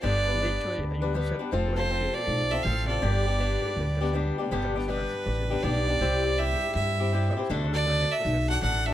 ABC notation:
X:1
M:4/4
L:1/8
Q:"Swing" 1/4=161
K:Gmix
V:1 name="Fiddle"
d4 z4 | z c2 d2 e f d- | d6 z2 | z2 B4 d2- |
d2 e2 e3 z | z d2 e2 ^f f e |]
V:2 name="Steel-string acoustic guitar"
[G,,D,G,B,DB] [G,B,DB] [G,B,DB]3 [G,B,DB] [G,B,DB] [G,B,DB] | [F,CFA] [CFA] [F,CFA]3 [CFA] [F,CFA] [CFA] | [G,,D,G,B,DG] [G,B,DG] [G,B,DG]3 [G,B,DG] [G,B,DG] [G,B,DG] | [G,,D,G,B,DG] [G,B,DG] [G,B,DG]3 [G,B,DG] [G,B,DG] [G,B,DG] |
[C,G,CEG] [CEG] [G,CEG]3 [CEG] [G,CEG] [CEG] | [D,A,D^FA] [DFA] [A,DFA]3 [DFA] [A,DFA] [DFA] |]
V:3 name="Upright bass" clef=bass
G,,,4 D,,4 | F,,,4 B,,,2 A,,,2 | G,,,4 D,,4 | G,,,4 A,,,2 B,,,2 |
C,,4 G,,4 | D,,4 B,,,2 A,,,2 |]